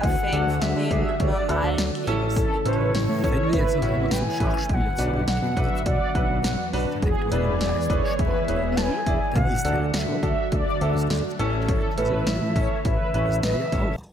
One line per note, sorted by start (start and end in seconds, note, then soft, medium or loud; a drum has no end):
0.03 0.16 D2 loud
0.03 2.05 D3 medium
0.03 2.05 F#3 medium
0.03 4.66 A3 medium
0.03 2.05 F#4 medium
0.03 0.63 F#5 loud
0.03 kick loud
0.03 closed hi-hat medium
0.33 0.45 D2 loud
0.33 0.52 D4 medium
0.33 0.52 F#4 medium
0.33 0.52 A4 medium
0.33 0.45 D5 medium
0.33 closed hi-hat medium
0.47 0.60 D2 loud
0.62 0.74 D2 loud
0.62 1.22 E5 loud
0.62 snare loud
0.62 closed hi-hat medium
0.76 0.89 D3 loud
0.91 1.04 D2 loud
0.91 1.11 D4 medium
0.91 1.11 F#4 medium
0.91 1.11 G#4 medium
0.91 1.15 E5 medium
0.91 kick medium
0.91 closed hi-hat medium
1.20 1.33 D2 loud
1.20 1.45 D5 medium
1.20 2.07 D5 medium
1.20 kick loud
1.20 closed hi-hat medium
1.49 1.62 D2 loud
1.49 1.69 D4 medium
1.49 1.69 F#4 medium
1.49 1.69 A4 medium
1.49 1.61 E5 medium
1.49 closed hi-hat medium
1.64 1.76 D2 loud
1.78 1.91 D2 loud
1.78 snare loud
1.78 closed hi-hat medium
2.07 2.46 A1 loud
2.07 4.67 C#3 medium
2.07 4.67 E3 medium
2.07 2.54 C#4 medium
2.07 4.67 E4 medium
2.07 2.54 E4 medium
2.07 2.54 A4 loud
2.07 closed hi-hat medium
2.36 2.61 A4 loud
2.36 kick loud
2.36 closed hi-hat medium
2.66 2.78 A1 loud
2.66 2.85 C#4 medium
2.66 2.85 E4 medium
2.66 2.85 A4 medium
2.66 2.90 B4 medium
2.66 3.55 C#5 loud
2.66 closed hi-hat medium
2.80 2.93 A1 loud
2.95 3.08 A1 loud
2.95 snare loud
2.95 closed hi-hat medium
3.09 3.22 A2 medium
3.24 3.37 A1 loud
3.24 3.44 C#4 medium
3.24 3.44 E4 medium
3.24 3.44 A4 medium
3.24 3.48 C#5 medium
3.24 kick medium
3.24 closed hi-hat medium
3.53 3.66 A1 loud
3.53 3.78 B4 medium
3.53 4.13 E5 loud
3.53 kick loud
3.53 closed hi-hat medium
3.82 3.95 A1 loud
3.82 4.02 C#4 medium
3.82 4.02 E4 medium
3.82 4.02 F#4 medium
3.82 3.94 C#5 medium
3.82 closed hi-hat medium
3.97 4.09 A1 loud
4.11 4.24 A1 loud
4.11 4.23 B4 medium
4.11 4.69 G#5 loud
4.11 snare loud
4.11 closed hi-hat medium
4.40 4.53 A1 loud
4.40 4.60 C#4 medium
4.40 4.60 E4 medium
4.40 4.60 B4 medium
4.40 4.53 E5 medium
4.40 kick medium
4.40 closed hi-hat medium
4.69 4.82 B1 loud
4.69 7.00 D3 medium
4.69 7.00 F#3 medium
4.69 9.31 B3 medium
4.69 7.00 F#4 medium
4.69 4.75 G#5 loud
4.69 kick loud
4.69 closed hi-hat medium
4.74 5.27 F#5 loud
4.99 5.11 B1 loud
4.99 5.18 D4 medium
4.99 5.18 F#4 medium
4.99 5.18 B4 medium
4.99 5.11 D5 medium
4.99 closed hi-hat medium
5.13 5.26 B1 loud
5.28 5.41 B1 loud
5.28 5.82 F#5 loud
5.28 snare loud
5.28 closed hi-hat medium
5.42 5.55 B2 loud
5.57 5.70 B1 loud
5.57 5.77 D4 medium
5.57 5.77 F#4 medium
5.57 5.77 B4 medium
5.57 5.81 E5 medium
5.57 kick medium
5.57 closed hi-hat medium
5.86 5.99 B1 loud
5.86 6.11 D5 medium
5.86 6.69 F#5 medium
5.86 kick loud
5.86 closed hi-hat medium
6.15 6.28 B1 medium
6.15 6.35 D4 medium
6.15 6.35 F#4 medium
6.15 6.35 B4 medium
6.15 6.27 E5 medium
6.15 kick medium
6.15 closed hi-hat medium
6.30 6.43 B1 medium
6.44 6.57 B1 loud
6.44 snare loud
6.44 closed hi-hat medium
6.73 6.86 B1 medium
6.73 6.93 D4 medium
6.73 6.93 F#4 medium
6.73 6.93 B4 loud
6.73 open hi-hat medium
7.02 7.15 E1 loud
7.02 9.33 E3 medium
7.02 9.33 G#3 medium
7.02 9.33 G#4 medium
7.02 7.27 G#4 loud
7.02 kick loud
7.02 closed hi-hat medium
7.32 7.44 E1 loud
7.32 7.51 E4 medium
7.32 7.51 G#4 medium
7.32 7.51 B4 medium
7.32 7.56 B4 medium
7.32 8.15 D5 medium
7.32 closed hi-hat medium
7.46 7.59 E1 loud
7.61 7.74 E1 loud
7.61 snare loud
7.61 closed hi-hat medium
7.75 7.88 E2 loud
7.90 8.03 E1 loud
7.90 8.10 E4 medium
7.90 8.10 G#4 medium
7.90 8.10 B4 medium
7.90 8.14 C#5 medium
7.90 kick medium
7.90 closed hi-hat medium
8.19 8.32 E1 loud
8.19 8.44 B4 medium
8.19 8.79 E5 loud
8.19 kick loud
8.19 closed hi-hat medium
8.48 8.61 E1 loud
8.48 8.68 E4 medium
8.48 8.68 G#4 medium
8.48 8.68 B4 medium
8.48 8.61 C#5 medium
8.48 closed hi-hat medium
8.63 8.76 E1 loud
8.77 8.90 E1 loud
8.77 8.90 B4 medium
8.77 8.83 A5 loud
8.77 snare loud
8.77 closed hi-hat medium
8.82 9.37 G#5 loud
9.06 9.19 E1 loud
9.06 9.26 E4 medium
9.06 9.26 G#4 medium
9.06 9.26 D5 medium
9.06 9.19 E5 medium
9.06 kick medium
9.06 closed hi-hat medium
9.36 9.48 D2 loud
9.36 11.37 D3 medium
9.36 11.37 F#3 medium
9.36 13.96 A3 medium
9.36 11.37 F#4 medium
9.36 9.94 F#5 loud
9.36 kick loud
9.36 closed hi-hat medium
9.65 9.77 D2 loud
9.65 9.84 D4 medium
9.65 9.84 F#4 medium
9.65 9.84 A4 medium
9.65 9.77 D5 medium
9.65 closed hi-hat medium
9.79 9.92 D2 loud
9.94 10.07 D2 loud
9.94 9.99 F#5 medium
9.94 snare loud
9.94 closed hi-hat medium
9.98 10.51 E5 loud
10.08 10.21 D3 loud
10.23 10.36 D2 loud
10.23 10.43 D4 medium
10.23 10.43 F#4 medium
10.23 10.43 A4 medium
10.23 10.48 E5 medium
10.23 kick medium
10.23 closed hi-hat medium
10.52 10.65 D2 loud
10.52 10.77 D5 medium
10.52 10.57 E5 medium
10.52 kick loud
10.52 closed hi-hat medium
10.56 11.35 D5 medium
10.81 10.94 D2 loud
10.81 11.01 D4 medium
10.81 11.01 F#4 medium
10.81 11.01 A4 medium
10.81 10.94 E5 medium
10.81 closed hi-hat medium
10.96 11.09 D2 loud
11.10 11.23 D2 loud
11.10 snare loud
11.10 closed hi-hat medium
11.39 11.78 A1 loud
11.39 13.96 C#3 medium
11.39 13.96 E3 medium
11.39 11.86 C#4 medium
11.39 11.86 E4 medium
11.39 13.96 E4 medium
11.39 11.86 A4 loud
11.39 closed hi-hat medium
11.69 11.93 A4 loud
11.69 kick loud
11.69 closed hi-hat medium
11.98 12.10 A1 loud
11.98 12.17 C#4 medium
11.98 12.17 E4 medium
11.98 12.17 A4 medium
11.98 12.22 B4 medium
11.98 12.81 E5 loud
11.98 closed hi-hat medium
12.12 12.25 A1 loud
12.27 12.40 A1 loud
12.27 snare loud
12.27 closed hi-hat medium
12.41 12.54 A2 loud
12.56 12.69 A1 loud
12.56 12.76 C#4 medium
12.56 12.76 E4 medium
12.56 12.76 A4 medium
12.56 12.81 C#5 medium
12.56 kick medium
12.56 closed hi-hat medium
12.85 12.98 A1 loud
12.85 13.10 B4 medium
12.85 13.39 E5 loud
12.85 kick loud
12.85 closed hi-hat medium
13.14 13.27 A1 loud
13.14 13.34 C#4 medium
13.14 13.34 E4 medium
13.14 13.34 B4 medium
13.14 13.26 C#5 medium
13.14 closed hi-hat medium
13.29 13.41 A1 loud
13.43 13.56 A1 loud
13.43 13.56 B4 medium
13.43 13.96 E5 loud
13.43 snare loud
13.43 closed hi-hat medium
13.72 13.85 A1 loud
13.72 13.92 C#4 medium
13.72 13.92 E4 medium
13.72 13.92 A4 medium
13.72 13.85 E5 medium
13.72 kick medium
13.72 closed hi-hat medium